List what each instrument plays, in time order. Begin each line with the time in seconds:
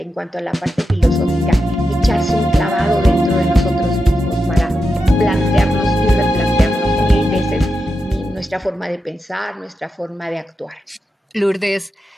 0.53 snare
0.66 snare
0.78 snare
0.90 mid tom
1.01 fingered electric bass D#2, tine electric piano F#3 A#3 C#4 F4, french horn section F#3 C#4 F5, string section F4 F5, kick, closed hi-hat, muted conga, low conga, shaker
1.15 shaker
1.28 fingered electric bass D#2, open hi-hat, muted conga, high conga, shaker
1.41 closed hi-hat, shaker
1.52 fingered electric bass A#1, kick, snare, closed hi-hat, shaker
1.67 high conga, shaker
1.78 fingered electric bass C#2, open hi-hat, low conga
1.92 closed hi-hat, shaker
2.02 fingered electric bass D#2, kick, closed hi-hat, shaker
2.17 shaker
2.28 fingered electric bass D#2, open hi-hat, muted conga, shaker
2.40 closed hi-hat, shaker
2.53 fingered electric bass D#3, kick, snare, closed hi-hat, muted conga, shaker
2.68 high conga, shaker
2.78 fingered electric bass D#2, open hi-hat, low conga
2.91 fingered electric bass D2, closed hi-hat, shaker
3.04 fingered electric bass D#2, tine electric piano F#3 A#3 C#4 E4, kick, closed hi-hat, muted conga, low conga, shaker
3.13 tine electric piano F4, shaker
3.29 fingered electric bass D#2, open hi-hat, high conga, shaker
3.42 closed hi-hat, shaker
3.55 fingered electric bass C#2, kick, snare, closed hi-hat, muted conga, shaker
3.68 high conga, shaker
3.82 fingered electric bass A#1, open hi-hat, low conga
3.94 closed hi-hat, shaker
4.06 fingered electric bass C#2, kick, closed hi-hat, shaker
4.19 shaker
4.31 fingered electric bass A#1, open hi-hat, shaker
4.44 closed hi-hat, shaker
4.56 kick, snare, closed hi-hat, muted conga, shaker
4.70 fingered electric bass D#2, high conga, shaker
4.75 string section C#4 C#5
4.81 fingered electric bass F#1, string section D#4 D#5, open hi-hat, muted conga, low conga
4.91 string section F4 F5, closed hi-hat, shaker
4.96 fingered electric bass G1
5.00 string section F#4 F#5
5.05 fingered electric bass G#1, tine electric piano F#3 A#3 C4 D#4, string section G#4 G#5, kick, closed hi-hat, low conga, shaker
5.10 french horn section A#3 F#4 C5
5.19 shaker
5.32 fingered electric bass G#1, open hi-hat, muted conga, high conga, shaker
5.46 closed hi-hat, shaker
5.58 fingered electric bass F#1, kick, snare, closed hi-hat, muted conga, shaker
5.71 high conga, shaker
5.84 fingered electric bass G#1, open hi-hat, muted conga, low conga
5.96 closed hi-hat, shaker
6.08 fingered electric bass A#1, kick, closed hi-hat, shaker
6.22 shaker
6.33 fingered electric bass A#1, open hi-hat, shaker
6.46 closed hi-hat, shaker
6.59 fingered electric bass G#2, kick, snare, closed hi-hat, shaker
6.72 high conga, shaker
6.84 fingered electric bass G#1, open hi-hat, low conga
6.97 fingered electric bass G1, closed hi-hat, shaker
7.09 fingered electric bass G#1, tine electric piano F#3 A#3 C4 D#4, french horn section G#4, kick, closed hi-hat, shaker
7.22 shaker
7.35 fingered electric bass G#1, open hi-hat, high conga, shaker
7.48 closed hi-hat, shaker
7.61 fingered electric bass F#1, kick, snare, closed hi-hat, muted conga, shaker
7.74 high conga, shaker
7.86 fingered electric bass F#1, open hi-hat, muted conga, low conga
7.99 closed hi-hat, shaker
8.11 fingered electric bass G#1, kick, closed hi-hat, shaker
8.24 shaker
8.36 fingered electric bass F#1, open hi-hat, shaker
8.48 closed hi-hat, shaker
8.61 kick, snare, closed hi-hat, muted conga, shaker
8.74 fingered electric bass A#1, high conga, shaker
8.87 fingered electric bass C2, open hi-hat, low conga
9.00 fingered electric bass G1, shaker